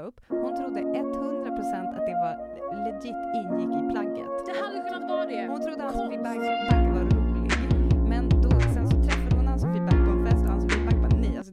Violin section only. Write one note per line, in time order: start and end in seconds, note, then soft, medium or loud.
0.31 0.48 D#5 medium
0.51 0.79 F5 medium
0.81 0.98 D#5 medium
1.01 1.48 C#5 medium
1.51 1.89 F5 medium
1.92 2.08 D#5 loud
2.11 2.39 F5 medium
2.41 2.58 D#5 medium
2.61 2.69 C#5 medium
2.70 2.88 F5 medium
2.91 3.08 D#5 medium
3.10 3.48 F5 medium
3.51 3.68 D#5 medium
3.71 3.99 F5 medium
4.01 4.18 D#5 medium
4.21 4.68 C#5 medium
4.71 5.08 F5 medium
5.11 5.28 D#5 loud
5.30 5.59 F5 medium
5.61 5.78 D#5 medium
5.81 5.89 C#5 medium
5.92 6.08 F5 medium
6.11 6.28 D#5 medium
6.31 6.68 F5 medium